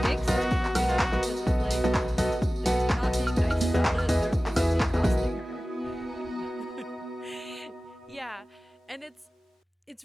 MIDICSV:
0, 0, Header, 1, 6, 480
1, 0, Start_track
1, 0, Key_signature, 5, "major"
1, 0, Tempo, 476190
1, 1480, Time_signature, 4, 2, 24, 8
1, 9708, End_track
2, 0, Start_track
2, 0, Title_t, "Ambient pad"
2, 0, Program_c, 0, 92
2, 0, Note_on_c, 0, 59, 83
2, 0, Note_on_c, 0, 66, 88
2, 0, Note_on_c, 0, 75, 91
2, 0, Note_on_c, 0, 82, 76
2, 1241, Note_off_c, 0, 82, 0
2, 1875, Note_on_c, 0, 81, 85
2, 3401, Note_off_c, 0, 81, 0
2, 3684, Note_on_c, 0, 64, 85
2, 4152, Note_on_c, 0, 80, 69
2, 4175, Note_off_c, 0, 66, 0
2, 5069, Note_off_c, 0, 59, 0
2, 5080, Note_off_c, 0, 75, 0
2, 5080, Note_off_c, 0, 80, 0
2, 5081, Note_off_c, 0, 64, 0
2, 5082, Note_on_c, 0, 59, 76
2, 5160, Note_on_c, 0, 66, 78
2, 5477, Note_on_c, 0, 75, 78
2, 5539, Note_on_c, 0, 82, 76
2, 6959, Note_off_c, 0, 66, 0
2, 6961, Note_off_c, 0, 59, 0
2, 7200, Note_off_c, 0, 75, 0
2, 7200, Note_off_c, 0, 82, 0
2, 9708, End_track
3, 0, Start_track
3, 0, Title_t, "Grand piano"
3, 0, Program_c, 1, 0
3, 0, Note_on_c, 1, 59, 99
3, 0, Note_on_c, 1, 66, 89
3, 0, Note_on_c, 1, 70, 88
3, 0, Note_on_c, 1, 71, 88
3, 0, Note_on_c, 1, 75, 106
3, 124, Note_off_c, 1, 59, 0
3, 124, Note_off_c, 1, 66, 0
3, 124, Note_off_c, 1, 70, 0
3, 124, Note_off_c, 1, 71, 0
3, 124, Note_off_c, 1, 75, 0
3, 280, Note_on_c, 1, 59, 100
3, 280, Note_on_c, 1, 66, 91
3, 280, Note_on_c, 1, 70, 92
3, 280, Note_on_c, 1, 71, 91
3, 280, Note_on_c, 1, 75, 106
3, 417, Note_off_c, 1, 59, 0
3, 417, Note_off_c, 1, 66, 0
3, 417, Note_off_c, 1, 70, 0
3, 417, Note_off_c, 1, 71, 0
3, 417, Note_off_c, 1, 75, 0
3, 759, Note_on_c, 1, 70, 91
3, 760, Note_on_c, 1, 59, 99
3, 760, Note_on_c, 1, 66, 88
3, 760, Note_on_c, 1, 71, 93
3, 760, Note_on_c, 1, 78, 111
3, 961, Note_off_c, 1, 59, 0
3, 961, Note_off_c, 1, 66, 0
3, 961, Note_off_c, 1, 70, 0
3, 961, Note_off_c, 1, 71, 0
3, 961, Note_off_c, 1, 78, 0
3, 1134, Note_on_c, 1, 66, 74
3, 1135, Note_on_c, 1, 59, 84
3, 1135, Note_on_c, 1, 70, 72
3, 1135, Note_on_c, 1, 71, 76
3, 1135, Note_on_c, 1, 75, 90
3, 1227, Note_off_c, 1, 59, 0
3, 1227, Note_off_c, 1, 66, 0
3, 1227, Note_off_c, 1, 70, 0
3, 1227, Note_off_c, 1, 71, 0
3, 1227, Note_off_c, 1, 75, 0
3, 1479, Note_on_c, 1, 59, 80
3, 1479, Note_on_c, 1, 66, 73
3, 1479, Note_on_c, 1, 69, 73
3, 1479, Note_on_c, 1, 71, 72
3, 1479, Note_on_c, 1, 75, 88
3, 1822, Note_off_c, 1, 59, 0
3, 1822, Note_off_c, 1, 69, 0
3, 1823, Note_off_c, 1, 66, 0
3, 1823, Note_off_c, 1, 71, 0
3, 1823, Note_off_c, 1, 75, 0
3, 1855, Note_on_c, 1, 59, 97
3, 1855, Note_on_c, 1, 66, 88
3, 1855, Note_on_c, 1, 69, 91
3, 1855, Note_on_c, 1, 71, 88
3, 1855, Note_on_c, 1, 75, 112
3, 2044, Note_off_c, 1, 66, 0
3, 2044, Note_off_c, 1, 69, 0
3, 2044, Note_off_c, 1, 71, 0
3, 2044, Note_off_c, 1, 75, 0
3, 2045, Note_off_c, 1, 59, 0
3, 2200, Note_on_c, 1, 59, 102
3, 2200, Note_on_c, 1, 66, 90
3, 2200, Note_on_c, 1, 69, 93
3, 2200, Note_on_c, 1, 71, 94
3, 2200, Note_on_c, 1, 75, 113
3, 2337, Note_off_c, 1, 59, 0
3, 2337, Note_off_c, 1, 66, 0
3, 2337, Note_off_c, 1, 69, 0
3, 2337, Note_off_c, 1, 71, 0
3, 2337, Note_off_c, 1, 75, 0
3, 2680, Note_on_c, 1, 59, 97
3, 2680, Note_on_c, 1, 66, 89
3, 2680, Note_on_c, 1, 69, 90
3, 2680, Note_on_c, 1, 71, 96
3, 2680, Note_on_c, 1, 78, 107
3, 2881, Note_off_c, 1, 59, 0
3, 2881, Note_off_c, 1, 66, 0
3, 2881, Note_off_c, 1, 69, 0
3, 2881, Note_off_c, 1, 71, 0
3, 2881, Note_off_c, 1, 78, 0
3, 3054, Note_on_c, 1, 71, 79
3, 3054, Note_on_c, 1, 75, 93
3, 3055, Note_on_c, 1, 59, 79
3, 3055, Note_on_c, 1, 66, 77
3, 3055, Note_on_c, 1, 69, 74
3, 3162, Note_off_c, 1, 59, 0
3, 3162, Note_off_c, 1, 66, 0
3, 3162, Note_off_c, 1, 69, 0
3, 3162, Note_off_c, 1, 71, 0
3, 3162, Note_off_c, 1, 75, 0
3, 3399, Note_on_c, 1, 52, 84
3, 3399, Note_on_c, 1, 64, 73
3, 3399, Note_on_c, 1, 68, 74
3, 3399, Note_on_c, 1, 71, 74
3, 3399, Note_on_c, 1, 75, 92
3, 3742, Note_off_c, 1, 52, 0
3, 3742, Note_off_c, 1, 71, 0
3, 3743, Note_off_c, 1, 64, 0
3, 3743, Note_off_c, 1, 68, 0
3, 3743, Note_off_c, 1, 75, 0
3, 3774, Note_on_c, 1, 52, 97
3, 3774, Note_on_c, 1, 64, 92
3, 3774, Note_on_c, 1, 68, 88
3, 3774, Note_on_c, 1, 71, 92
3, 3774, Note_on_c, 1, 75, 106
3, 3964, Note_off_c, 1, 52, 0
3, 3964, Note_off_c, 1, 64, 0
3, 3964, Note_off_c, 1, 68, 0
3, 3964, Note_off_c, 1, 71, 0
3, 3964, Note_off_c, 1, 75, 0
3, 4119, Note_on_c, 1, 52, 100
3, 4119, Note_on_c, 1, 64, 91
3, 4119, Note_on_c, 1, 68, 89
3, 4119, Note_on_c, 1, 71, 90
3, 4119, Note_on_c, 1, 75, 113
3, 4257, Note_off_c, 1, 52, 0
3, 4257, Note_off_c, 1, 64, 0
3, 4257, Note_off_c, 1, 68, 0
3, 4257, Note_off_c, 1, 71, 0
3, 4257, Note_off_c, 1, 75, 0
3, 4599, Note_on_c, 1, 64, 91
3, 4599, Note_on_c, 1, 68, 90
3, 4599, Note_on_c, 1, 71, 94
3, 4600, Note_on_c, 1, 52, 101
3, 4600, Note_on_c, 1, 76, 114
3, 4801, Note_off_c, 1, 52, 0
3, 4801, Note_off_c, 1, 64, 0
3, 4801, Note_off_c, 1, 68, 0
3, 4801, Note_off_c, 1, 71, 0
3, 4801, Note_off_c, 1, 76, 0
3, 4975, Note_on_c, 1, 52, 83
3, 4975, Note_on_c, 1, 64, 78
3, 4975, Note_on_c, 1, 68, 78
3, 4975, Note_on_c, 1, 71, 75
3, 4975, Note_on_c, 1, 75, 92
3, 5064, Note_off_c, 1, 71, 0
3, 5064, Note_off_c, 1, 75, 0
3, 5079, Note_on_c, 1, 70, 80
3, 5079, Note_on_c, 1, 71, 82
3, 5079, Note_on_c, 1, 75, 95
3, 5080, Note_off_c, 1, 52, 0
3, 5080, Note_off_c, 1, 64, 0
3, 5080, Note_off_c, 1, 68, 0
3, 5080, Note_on_c, 1, 66, 90
3, 5264, Note_off_c, 1, 66, 0
3, 5264, Note_off_c, 1, 70, 0
3, 5264, Note_off_c, 1, 71, 0
3, 5264, Note_off_c, 1, 75, 0
3, 9708, End_track
4, 0, Start_track
4, 0, Title_t, "Trumpet"
4, 0, Program_c, 2, 56
4, 39, Note_on_c, 2, 63, 80
4, 126, Note_off_c, 2, 63, 0
4, 281, Note_on_c, 2, 66, 97
4, 760, Note_off_c, 2, 66, 0
4, 894, Note_on_c, 2, 66, 94
4, 1240, Note_off_c, 2, 66, 0
4, 9708, End_track
5, 0, Start_track
5, 0, Title_t, "FM bass"
5, 0, Program_c, 3, 39
5, 0, Note_on_c, 3, 35, 95
5, 260, Note_off_c, 3, 35, 0
5, 280, Note_on_c, 3, 35, 103
5, 391, Note_off_c, 3, 35, 0
5, 761, Note_on_c, 3, 35, 99
5, 1109, Note_off_c, 3, 35, 0
5, 1136, Note_on_c, 3, 35, 92
5, 1207, Note_off_c, 3, 35, 0
5, 1480, Note_on_c, 3, 35, 101
5, 1828, Note_off_c, 3, 35, 0
5, 1856, Note_on_c, 3, 35, 94
5, 2179, Note_off_c, 3, 35, 0
5, 2200, Note_on_c, 3, 35, 100
5, 2310, Note_off_c, 3, 35, 0
5, 2681, Note_on_c, 3, 35, 99
5, 3029, Note_off_c, 3, 35, 0
5, 3056, Note_on_c, 3, 35, 94
5, 3380, Note_off_c, 3, 35, 0
5, 3400, Note_on_c, 3, 40, 98
5, 3748, Note_off_c, 3, 40, 0
5, 3777, Note_on_c, 3, 40, 96
5, 4100, Note_off_c, 3, 40, 0
5, 4120, Note_on_c, 3, 40, 101
5, 4230, Note_off_c, 3, 40, 0
5, 4600, Note_on_c, 3, 40, 102
5, 4948, Note_off_c, 3, 40, 0
5, 4976, Note_on_c, 3, 40, 97
5, 5074, Note_off_c, 3, 40, 0
5, 5081, Note_on_c, 3, 35, 95
5, 5304, Note_off_c, 3, 35, 0
5, 9708, End_track
6, 0, Start_track
6, 0, Title_t, "Drums"
6, 33, Note_on_c, 9, 54, 52
6, 40, Note_on_c, 9, 36, 109
6, 41, Note_on_c, 9, 39, 120
6, 43, Note_on_c, 9, 82, 46
6, 134, Note_off_c, 9, 54, 0
6, 141, Note_off_c, 9, 36, 0
6, 142, Note_off_c, 9, 39, 0
6, 143, Note_off_c, 9, 82, 0
6, 177, Note_on_c, 9, 54, 35
6, 178, Note_on_c, 9, 82, 32
6, 278, Note_off_c, 9, 54, 0
6, 279, Note_off_c, 9, 82, 0
6, 280, Note_on_c, 9, 36, 57
6, 280, Note_on_c, 9, 46, 91
6, 283, Note_on_c, 9, 54, 100
6, 283, Note_on_c, 9, 82, 77
6, 381, Note_off_c, 9, 36, 0
6, 381, Note_off_c, 9, 46, 0
6, 383, Note_off_c, 9, 82, 0
6, 384, Note_off_c, 9, 54, 0
6, 411, Note_on_c, 9, 54, 38
6, 418, Note_on_c, 9, 82, 35
6, 512, Note_off_c, 9, 54, 0
6, 512, Note_on_c, 9, 54, 47
6, 519, Note_off_c, 9, 82, 0
6, 520, Note_on_c, 9, 36, 113
6, 523, Note_on_c, 9, 82, 46
6, 613, Note_off_c, 9, 54, 0
6, 621, Note_off_c, 9, 36, 0
6, 624, Note_off_c, 9, 82, 0
6, 650, Note_on_c, 9, 54, 35
6, 657, Note_on_c, 9, 39, 37
6, 751, Note_off_c, 9, 54, 0
6, 757, Note_off_c, 9, 39, 0
6, 760, Note_on_c, 9, 46, 104
6, 760, Note_on_c, 9, 54, 93
6, 760, Note_on_c, 9, 76, 70
6, 763, Note_on_c, 9, 82, 77
6, 860, Note_off_c, 9, 46, 0
6, 860, Note_off_c, 9, 76, 0
6, 861, Note_off_c, 9, 54, 0
6, 863, Note_off_c, 9, 82, 0
6, 896, Note_on_c, 9, 54, 39
6, 899, Note_on_c, 9, 82, 35
6, 997, Note_off_c, 9, 54, 0
6, 1000, Note_off_c, 9, 82, 0
6, 1000, Note_on_c, 9, 36, 115
6, 1002, Note_on_c, 9, 39, 119
6, 1002, Note_on_c, 9, 54, 50
6, 1004, Note_on_c, 9, 82, 46
6, 1101, Note_off_c, 9, 36, 0
6, 1103, Note_off_c, 9, 39, 0
6, 1103, Note_off_c, 9, 54, 0
6, 1104, Note_off_c, 9, 82, 0
6, 1139, Note_on_c, 9, 54, 33
6, 1139, Note_on_c, 9, 82, 30
6, 1240, Note_off_c, 9, 54, 0
6, 1240, Note_off_c, 9, 82, 0
6, 1240, Note_on_c, 9, 46, 93
6, 1243, Note_on_c, 9, 82, 82
6, 1246, Note_on_c, 9, 54, 96
6, 1341, Note_off_c, 9, 46, 0
6, 1344, Note_off_c, 9, 82, 0
6, 1347, Note_off_c, 9, 54, 0
6, 1375, Note_on_c, 9, 54, 40
6, 1379, Note_on_c, 9, 82, 32
6, 1476, Note_off_c, 9, 54, 0
6, 1480, Note_off_c, 9, 82, 0
6, 1480, Note_on_c, 9, 36, 118
6, 1483, Note_on_c, 9, 54, 53
6, 1483, Note_on_c, 9, 82, 46
6, 1581, Note_off_c, 9, 36, 0
6, 1584, Note_off_c, 9, 54, 0
6, 1584, Note_off_c, 9, 82, 0
6, 1611, Note_on_c, 9, 54, 36
6, 1712, Note_off_c, 9, 54, 0
6, 1718, Note_on_c, 9, 54, 81
6, 1721, Note_on_c, 9, 46, 98
6, 1724, Note_on_c, 9, 82, 80
6, 1819, Note_off_c, 9, 54, 0
6, 1821, Note_off_c, 9, 46, 0
6, 1824, Note_off_c, 9, 82, 0
6, 1858, Note_on_c, 9, 63, 67
6, 1859, Note_on_c, 9, 82, 36
6, 1861, Note_on_c, 9, 54, 41
6, 1955, Note_off_c, 9, 54, 0
6, 1955, Note_on_c, 9, 54, 51
6, 1959, Note_off_c, 9, 63, 0
6, 1960, Note_off_c, 9, 82, 0
6, 1960, Note_on_c, 9, 36, 113
6, 1961, Note_on_c, 9, 39, 122
6, 1963, Note_on_c, 9, 82, 48
6, 2055, Note_off_c, 9, 54, 0
6, 2061, Note_off_c, 9, 36, 0
6, 2062, Note_off_c, 9, 39, 0
6, 2064, Note_off_c, 9, 82, 0
6, 2098, Note_on_c, 9, 54, 36
6, 2099, Note_on_c, 9, 82, 34
6, 2199, Note_off_c, 9, 54, 0
6, 2200, Note_off_c, 9, 82, 0
6, 2200, Note_on_c, 9, 36, 58
6, 2200, Note_on_c, 9, 46, 88
6, 2201, Note_on_c, 9, 54, 91
6, 2203, Note_on_c, 9, 82, 79
6, 2301, Note_off_c, 9, 36, 0
6, 2301, Note_off_c, 9, 46, 0
6, 2302, Note_off_c, 9, 54, 0
6, 2304, Note_off_c, 9, 82, 0
6, 2336, Note_on_c, 9, 54, 36
6, 2339, Note_on_c, 9, 82, 37
6, 2437, Note_off_c, 9, 54, 0
6, 2439, Note_off_c, 9, 82, 0
6, 2440, Note_on_c, 9, 36, 111
6, 2443, Note_on_c, 9, 82, 47
6, 2450, Note_on_c, 9, 54, 47
6, 2541, Note_off_c, 9, 36, 0
6, 2544, Note_off_c, 9, 82, 0
6, 2550, Note_off_c, 9, 54, 0
6, 2579, Note_on_c, 9, 54, 34
6, 2678, Note_off_c, 9, 54, 0
6, 2678, Note_on_c, 9, 54, 83
6, 2680, Note_on_c, 9, 46, 102
6, 2683, Note_on_c, 9, 82, 80
6, 2779, Note_off_c, 9, 54, 0
6, 2781, Note_off_c, 9, 46, 0
6, 2784, Note_off_c, 9, 82, 0
6, 2818, Note_on_c, 9, 82, 36
6, 2823, Note_on_c, 9, 54, 33
6, 2919, Note_off_c, 9, 82, 0
6, 2920, Note_off_c, 9, 54, 0
6, 2920, Note_on_c, 9, 36, 123
6, 2920, Note_on_c, 9, 54, 46
6, 2921, Note_on_c, 9, 39, 124
6, 2923, Note_on_c, 9, 82, 47
6, 3021, Note_off_c, 9, 36, 0
6, 3021, Note_off_c, 9, 54, 0
6, 3022, Note_off_c, 9, 39, 0
6, 3024, Note_off_c, 9, 82, 0
6, 3053, Note_on_c, 9, 54, 36
6, 3058, Note_on_c, 9, 82, 32
6, 3154, Note_off_c, 9, 54, 0
6, 3159, Note_off_c, 9, 82, 0
6, 3159, Note_on_c, 9, 54, 85
6, 3160, Note_on_c, 9, 46, 94
6, 3163, Note_on_c, 9, 82, 86
6, 3260, Note_off_c, 9, 46, 0
6, 3260, Note_off_c, 9, 54, 0
6, 3263, Note_off_c, 9, 82, 0
6, 3295, Note_on_c, 9, 76, 85
6, 3298, Note_on_c, 9, 54, 34
6, 3298, Note_on_c, 9, 82, 35
6, 3391, Note_off_c, 9, 54, 0
6, 3391, Note_on_c, 9, 54, 55
6, 3396, Note_off_c, 9, 76, 0
6, 3399, Note_off_c, 9, 82, 0
6, 3400, Note_on_c, 9, 36, 116
6, 3403, Note_on_c, 9, 82, 47
6, 3492, Note_off_c, 9, 54, 0
6, 3501, Note_off_c, 9, 36, 0
6, 3503, Note_off_c, 9, 82, 0
6, 3530, Note_on_c, 9, 54, 36
6, 3535, Note_on_c, 9, 76, 93
6, 3538, Note_on_c, 9, 82, 34
6, 3631, Note_off_c, 9, 54, 0
6, 3636, Note_off_c, 9, 76, 0
6, 3636, Note_on_c, 9, 54, 91
6, 3639, Note_off_c, 9, 82, 0
6, 3640, Note_on_c, 9, 46, 99
6, 3643, Note_on_c, 9, 82, 83
6, 3644, Note_on_c, 9, 63, 89
6, 3737, Note_off_c, 9, 54, 0
6, 3741, Note_off_c, 9, 46, 0
6, 3744, Note_off_c, 9, 63, 0
6, 3744, Note_off_c, 9, 82, 0
6, 3777, Note_on_c, 9, 63, 69
6, 3778, Note_on_c, 9, 82, 35
6, 3780, Note_on_c, 9, 54, 37
6, 3877, Note_off_c, 9, 54, 0
6, 3877, Note_on_c, 9, 54, 49
6, 3878, Note_off_c, 9, 63, 0
6, 3879, Note_off_c, 9, 82, 0
6, 3880, Note_on_c, 9, 36, 116
6, 3882, Note_on_c, 9, 39, 123
6, 3883, Note_on_c, 9, 82, 50
6, 3978, Note_off_c, 9, 54, 0
6, 3981, Note_off_c, 9, 36, 0
6, 3983, Note_off_c, 9, 39, 0
6, 3984, Note_off_c, 9, 82, 0
6, 4016, Note_on_c, 9, 76, 92
6, 4017, Note_on_c, 9, 54, 35
6, 4019, Note_on_c, 9, 82, 35
6, 4116, Note_off_c, 9, 76, 0
6, 4118, Note_off_c, 9, 54, 0
6, 4119, Note_off_c, 9, 82, 0
6, 4120, Note_on_c, 9, 36, 58
6, 4120, Note_on_c, 9, 46, 85
6, 4122, Note_on_c, 9, 54, 95
6, 4123, Note_on_c, 9, 82, 82
6, 4221, Note_off_c, 9, 36, 0
6, 4221, Note_off_c, 9, 46, 0
6, 4223, Note_off_c, 9, 54, 0
6, 4224, Note_off_c, 9, 82, 0
6, 4258, Note_on_c, 9, 54, 38
6, 4258, Note_on_c, 9, 82, 37
6, 4359, Note_off_c, 9, 54, 0
6, 4359, Note_off_c, 9, 82, 0
6, 4360, Note_on_c, 9, 36, 120
6, 4361, Note_on_c, 9, 54, 54
6, 4363, Note_on_c, 9, 82, 48
6, 4461, Note_off_c, 9, 36, 0
6, 4462, Note_off_c, 9, 54, 0
6, 4463, Note_off_c, 9, 82, 0
6, 4496, Note_on_c, 9, 39, 39
6, 4496, Note_on_c, 9, 54, 38
6, 4498, Note_on_c, 9, 82, 35
6, 4596, Note_off_c, 9, 54, 0
6, 4597, Note_off_c, 9, 39, 0
6, 4599, Note_off_c, 9, 82, 0
6, 4600, Note_on_c, 9, 36, 64
6, 4600, Note_on_c, 9, 46, 105
6, 4600, Note_on_c, 9, 76, 68
6, 4603, Note_on_c, 9, 82, 83
6, 4604, Note_on_c, 9, 54, 83
6, 4701, Note_off_c, 9, 36, 0
6, 4701, Note_off_c, 9, 46, 0
6, 4701, Note_off_c, 9, 76, 0
6, 4704, Note_off_c, 9, 82, 0
6, 4705, Note_off_c, 9, 54, 0
6, 4732, Note_on_c, 9, 54, 39
6, 4739, Note_on_c, 9, 82, 36
6, 4833, Note_off_c, 9, 54, 0
6, 4839, Note_off_c, 9, 82, 0
6, 4840, Note_on_c, 9, 36, 117
6, 4841, Note_on_c, 9, 54, 49
6, 4842, Note_on_c, 9, 39, 127
6, 4844, Note_on_c, 9, 82, 52
6, 4941, Note_off_c, 9, 36, 0
6, 4942, Note_off_c, 9, 54, 0
6, 4943, Note_off_c, 9, 39, 0
6, 4944, Note_off_c, 9, 82, 0
6, 4973, Note_on_c, 9, 54, 38
6, 4978, Note_on_c, 9, 82, 34
6, 5074, Note_off_c, 9, 54, 0
6, 5079, Note_off_c, 9, 82, 0
6, 5080, Note_on_c, 9, 36, 122
6, 5080, Note_on_c, 9, 63, 62
6, 5084, Note_on_c, 9, 54, 95
6, 5181, Note_off_c, 9, 36, 0
6, 5181, Note_off_c, 9, 63, 0
6, 5185, Note_off_c, 9, 54, 0
6, 5215, Note_on_c, 9, 54, 42
6, 5315, Note_off_c, 9, 54, 0
6, 9708, End_track
0, 0, End_of_file